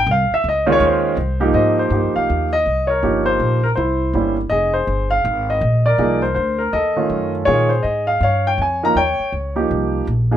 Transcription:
0.07 upright bass C2
0.11 grand piano F5
0.31 grand piano E5, muted upright bass stroke
0.44 upright bass C#2
0.49 grand piano D#5
0.66 grand piano D#3 G#3 C#4 F4
0.72 grand piano C#5
0.80 upright bass D#2
0.86 grand piano C5
1.17 upright bass C2
1.40 grand piano G#2 F3 A#3 D#4 G4
1.54 upright bass G#2, grand piano C5 D#5
1.79 grand piano C5
1.90 upright bass G2, grand piano F3 A#3 D#4 G4
2.03 upright bass D#2
2.16 upright bass C2, grand piano F5
2.29 upright bass D#2
2.53 grand piano D#5
2.66 upright bass C2
2.87 grand piano A#4 C#5
3.03 upright bass G1, grand piano F3 A#3 D#4 G4
3.26 grand piano C5
3.39 upright bass A#1
3.63 grand piano A#4
3.75 upright bass C2, grand piano E4 C5
4.13 upright bass G1, grand piano G3 A#3 C#4 E4
4.50 upright bass F1, grand piano G#4 D#5
4.74 grand piano C5
4.87 upright bass G1
5.11 grand piano F5
5.25 upright bass G#1
5.50 grand piano D#5
5.61 upright bass A#1
5.86 grand piano A#4 D5
5.98 upright bass C2, grand piano F3 A#3 D#4 G#4
6.22 grand piano C5
6.35 upright bass D2, grand piano C5
6.59 grand piano A#4
6.73 upright bass D#2, grand piano A4 D#5
6.96 grand piano D#3 A3 C#4 F4
7.10 upright bass F#2
7.45 upright bass A#2, grand piano D#3 G#3 C#4 F4 G#4 C#5
7.69 grand piano C5
7.83 upright bass G#2, grand piano D#5
8.07 grand piano F5
8.21 upright bass G2, grand piano C#5 F5
8.47 grand piano G5
8.58 upright bass F2, grand piano G#5
8.83 grand piano F3 A#3 D#4 A#4 A#5
8.95 upright bass D#2, grand piano C#5 G5
9.20 muted upright bass stroke
9.32 upright bass C#2
9.56 grand piano F3 A#3 D#4 G4
9.71 upright bass C2
10.07 upright bass A#1
10.31 grand piano F3 A#3 D#4 G#4

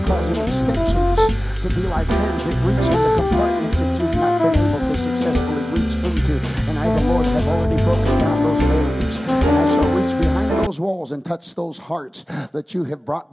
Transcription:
Already playing: trombone G3
0.06 upright bass D2, trombone F3, upright piano A3 D4 G4 B4, ride
0.33 trombone A3, snare
0.47 upright bass C2, trombone C4, hi-hat pedal, ride
0.60 upright bass A1
0.74 upright bass F1, trombone E4, ride
0.88 upright bass F1
0.93 trombone F4
1.17 trombone A4
1.29 upright bass G1, hi-hat pedal, ride
1.56 ride
1.69 upright bass A1, ride
1.83 upright bass F1
1.96 upright bass D1
2.08 upright bass D2, upright piano F3 B3 E4 G4, hi-hat pedal, ride
2.37 snare
2.51 upright bass B1, ride
2.67 trombone C4
2.77 upright piano G3 C4 F4 G4
2.82 trombone E4
2.90 upright bass C2, hi-hat pedal, ride
2.94 trombone A4
3.05 upright bass A1
3.18 upright bass F1, trombone G4, kick, ride
3.31 upright bass D2, upright piano B3 E4 F4 G4, trombone F4, ride
3.60 trombone A3
3.72 upright bass E2, trombone C4, hi-hat pedal, ride
4.00 trombone E4, ride
4.12 upright bass A2, trombone F4, ride
4.39 trombone E4
4.54 upright bass G2, trombone D4, hi-hat pedal, ride
4.68 upright bass F2
4.79 upright bass D2, trombone C4
4.94 upright bass F2, trombone B3, ride
5.20 snare
5.34 upright bass E2, upright piano A3 D4 G4 B4, hi-hat pedal, ride
5.76 upright bass D2, ride
6.03 snare
6.16 upright bass C2, hi-hat pedal, ride
6.43 snare, ride
6.57 upright bass A1, ride
6.84 trombone A3
6.97 upright bass G1, trombone B3, hi-hat pedal, ride
7.24 snare, ride
7.38 upright bass F1, trombone A3, snare
7.65 kick
7.77 upright bass G1, hi-hat pedal, ride
7.92 snare
8.05 upright piano F3 B3 E4 G4, trombone C4, snare, ride
8.19 upright bass A1, ride
8.24 trombone D4
8.59 upright bass C2, upright piano G3 C4 F4 A4, hi-hat pedal, ride
9.00 upright bass D2, ride
9.14 snare
9.27 trombone C4, snare
9.41 upright bass E2, upright piano G#3 C#4 F#4 A#4, trombone D4, hi-hat pedal, ride
9.68 upright piano G3 C4 F4 A4, ride
9.81 upright bass F2, trombone C4, ride
10.22 upright bass D2, hi-hat pedal, ride
10.49 upright piano G3 C4 F4 A4, trombone E4
10.62 upright bass E2, ride

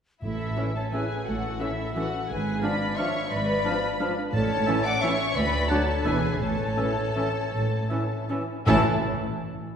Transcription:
0.22 double bass section A1, timpani A2, cello section A2, violin section E4 E5, flute A4
0.57 viola section E3 C#4, french horn section E3 C#4, clarinet C#4, oboe E5
0.75 violin section A4 A5, flute C#5
0.92 french horn section E3 C#4, viola section E3 C#4, clarinet C#4, violin section G#4 G#5, flute B4, oboe E5
1.25 double bass section A1, cello section A2, violin section F#4 F#5, flute A4
1.59 french horn section E3 C#4, viola section E3 C#4, clarinet C#4, violin section E4 E5, flute A4, oboe E5
1.95 viola section E3 C#4, french horn section E3 C#4, clarinet C#4, violin section F#4 F#5, flute A4, oboe E5
2.29 double bass section G#1, cello section G#2, violin section G#4 G#5, flute B4
2.62 viola section F3 D4, french horn section F3 D4, clarinet D4, violin section B4 B5, flute D5, oboe F5
2.96 viola section F3 D4, french horn section F3 D4, clarinet D4, violin section C#5 C#6, flute E5, oboe F5
3.29 double bass section G#1, cello section G#2, violin section B4 B5, flute D5
3.64 viola section F3 D4, french horn section F3 D4, clarinet D4, oboe F5
4.00 viola section F3 D4, french horn section F3 D4, clarinet D4, oboe F5
4.33 double bass section A1, timpani A2, cello section A2, violin section A4 A5, flute C#5
4.67 viola section E3 C#4, french horn section E3 C#4, clarinet C#4, oboe E5
4.84 violin section D5 D6, flute F#5
5.01 french horn section E3 C#4, viola section E3 C#4, clarinet C#4, violin section C#5 C#6, flute E5, oboe E5
5.35 double bass section D2, cello section D2, violin section B4 B5, flute D5
5.69 viola section F#3 D4, french horn section F#3 D4, clarinet D4, violin section A4 A5, flute C#5, oboe F#5
6.05 double bass section E1, cello section E2, viola section E3 D4, french horn section E3 D4, clarinet D4, violin section G#4 G#5, flute B4, oboe E5
6.40 double bass section A1, cello section A2, violin section A4 A5, flute C#5
6.77 viola section E3 C#4, french horn section E3 C#4, clarinet C#4, oboe E5
7.16 viola section E3 C#4, french horn section E3 C#4, clarinet C#4, oboe E5
7.53 double bass section A1, cello section A2
7.89 viola section E3 C#4, french horn section E3 C#4, clarinet C#4, oboe E5
8.30 viola section E3 C#4, french horn section E3 C#4, clarinet C#4, oboe E5
8.66 double bass section A1, timpani A2, cello section A2, viola section E3 E4, french horn section E3 C#4, clarinet C#4, violin section A4 A5, oboe E5, flute A5

